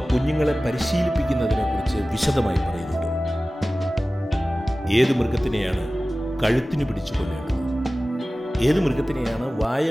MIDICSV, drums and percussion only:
0, 0, Header, 1, 2, 480
1, 0, Start_track
1, 0, Key_signature, 1, "major"
1, 0, Tempo, 704639
1, 63, Time_signature, 4, 2, 24, 8
1, 6575, End_track
2, 0, Start_track
2, 0, Title_t, "Drums"
2, 62, Note_on_c, 9, 42, 92
2, 65, Note_on_c, 9, 36, 116
2, 130, Note_off_c, 9, 42, 0
2, 133, Note_off_c, 9, 36, 0
2, 308, Note_on_c, 9, 42, 71
2, 376, Note_off_c, 9, 42, 0
2, 543, Note_on_c, 9, 42, 114
2, 550, Note_on_c, 9, 38, 114
2, 611, Note_off_c, 9, 42, 0
2, 618, Note_off_c, 9, 38, 0
2, 781, Note_on_c, 9, 42, 71
2, 788, Note_on_c, 9, 36, 90
2, 849, Note_off_c, 9, 42, 0
2, 856, Note_off_c, 9, 36, 0
2, 1025, Note_on_c, 9, 42, 85
2, 1026, Note_on_c, 9, 36, 101
2, 1094, Note_off_c, 9, 36, 0
2, 1094, Note_off_c, 9, 42, 0
2, 1266, Note_on_c, 9, 36, 93
2, 1266, Note_on_c, 9, 42, 81
2, 1334, Note_off_c, 9, 36, 0
2, 1334, Note_off_c, 9, 42, 0
2, 1509, Note_on_c, 9, 42, 93
2, 1515, Note_on_c, 9, 38, 111
2, 1577, Note_off_c, 9, 42, 0
2, 1583, Note_off_c, 9, 38, 0
2, 1746, Note_on_c, 9, 36, 111
2, 1756, Note_on_c, 9, 42, 68
2, 1814, Note_off_c, 9, 36, 0
2, 1824, Note_off_c, 9, 42, 0
2, 1986, Note_on_c, 9, 42, 91
2, 2054, Note_off_c, 9, 42, 0
2, 2231, Note_on_c, 9, 42, 72
2, 2299, Note_off_c, 9, 42, 0
2, 2464, Note_on_c, 9, 42, 114
2, 2470, Note_on_c, 9, 38, 117
2, 2532, Note_off_c, 9, 42, 0
2, 2538, Note_off_c, 9, 38, 0
2, 2590, Note_on_c, 9, 38, 37
2, 2658, Note_off_c, 9, 38, 0
2, 2703, Note_on_c, 9, 42, 71
2, 2708, Note_on_c, 9, 36, 89
2, 2772, Note_off_c, 9, 42, 0
2, 2776, Note_off_c, 9, 36, 0
2, 2944, Note_on_c, 9, 42, 91
2, 2946, Note_on_c, 9, 36, 100
2, 3012, Note_off_c, 9, 42, 0
2, 3014, Note_off_c, 9, 36, 0
2, 3186, Note_on_c, 9, 36, 90
2, 3186, Note_on_c, 9, 42, 74
2, 3254, Note_off_c, 9, 36, 0
2, 3255, Note_off_c, 9, 42, 0
2, 3428, Note_on_c, 9, 42, 92
2, 3434, Note_on_c, 9, 38, 122
2, 3496, Note_off_c, 9, 42, 0
2, 3502, Note_off_c, 9, 38, 0
2, 3659, Note_on_c, 9, 36, 100
2, 3671, Note_on_c, 9, 46, 50
2, 3728, Note_off_c, 9, 36, 0
2, 3739, Note_off_c, 9, 46, 0
2, 3903, Note_on_c, 9, 42, 86
2, 3904, Note_on_c, 9, 36, 108
2, 3971, Note_off_c, 9, 42, 0
2, 3972, Note_off_c, 9, 36, 0
2, 4147, Note_on_c, 9, 42, 65
2, 4215, Note_off_c, 9, 42, 0
2, 4384, Note_on_c, 9, 42, 110
2, 4390, Note_on_c, 9, 38, 107
2, 4452, Note_off_c, 9, 42, 0
2, 4458, Note_off_c, 9, 38, 0
2, 4622, Note_on_c, 9, 42, 61
2, 4690, Note_off_c, 9, 42, 0
2, 4863, Note_on_c, 9, 42, 83
2, 4866, Note_on_c, 9, 36, 88
2, 4931, Note_off_c, 9, 42, 0
2, 4934, Note_off_c, 9, 36, 0
2, 5106, Note_on_c, 9, 36, 81
2, 5106, Note_on_c, 9, 42, 73
2, 5174, Note_off_c, 9, 42, 0
2, 5175, Note_off_c, 9, 36, 0
2, 5231, Note_on_c, 9, 42, 47
2, 5299, Note_off_c, 9, 42, 0
2, 5347, Note_on_c, 9, 42, 90
2, 5353, Note_on_c, 9, 38, 110
2, 5416, Note_off_c, 9, 42, 0
2, 5421, Note_off_c, 9, 38, 0
2, 5592, Note_on_c, 9, 42, 62
2, 5660, Note_off_c, 9, 42, 0
2, 5823, Note_on_c, 9, 42, 86
2, 5825, Note_on_c, 9, 36, 105
2, 5891, Note_off_c, 9, 42, 0
2, 5894, Note_off_c, 9, 36, 0
2, 6068, Note_on_c, 9, 42, 64
2, 6136, Note_off_c, 9, 42, 0
2, 6304, Note_on_c, 9, 42, 102
2, 6311, Note_on_c, 9, 38, 107
2, 6372, Note_off_c, 9, 42, 0
2, 6379, Note_off_c, 9, 38, 0
2, 6543, Note_on_c, 9, 42, 62
2, 6549, Note_on_c, 9, 36, 83
2, 6575, Note_off_c, 9, 36, 0
2, 6575, Note_off_c, 9, 42, 0
2, 6575, End_track
0, 0, End_of_file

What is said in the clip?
കുഞ്ഞുങ്ങളെ പരിശീലിപ്പിക്കുന്നതിനെക്കുറിച്ച് വിശദമായി പറയുന്നുണ്ട്. ഏത് മൃഗത്തിനെയാണ് കഴുത്തിന് പിടിച്ചു കൊല്ലേണ്ടത്? ഏത് മൃഗത്തിനെയാണ് വായ